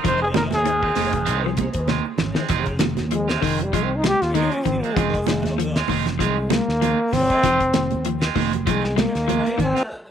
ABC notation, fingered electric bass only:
X:1
M:4/4
L:1/16
Q:"Swing 16ths" 1/4=98
K:Fm
V:1 name="Fingered electric bass" clef=bass
F,,,3 E,,3 F,,,2 C,,3 E,,2 z A,,, z | F,,,3 E,,3 F,,,2 C,,3 E,,2 z A,,, z | F,,,3 E,,3 F,,,2 C,,3 E,,2 z A,,, z | F,,,3 E,,3 F,,,2 C,,3 E,,2 z A,,, z |]